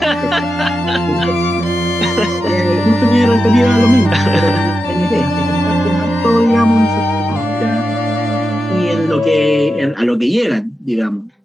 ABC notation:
X:1
M:3/4
L:1/16
Q:1/4=74
K:Dm
V:1 name="Violin"
a6 d'2 c'4 | b6 c'2 b4 | a6 b2 g4 | f8 z4 |]
V:2 name="Violin"
d2 f2 f4 d4 | d4 g4 g4 | d4 c4 B4 | d8 ^c3 z |]
V:3 name="Viola"
D4 F4 F4 | D4 E4 D4 | D8 _E4 | D8 E3 z |]
V:4 name="Cello" clef=bass
F,,12 | G,,12 | F,,8 G,,4 | A,,8- A,,3 z |]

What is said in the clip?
eso. 100%. Justo me refería a lo mismo, pero con que comparten harto, digamos, en su estructura y en lo que, en- a lo que llegan, digamos.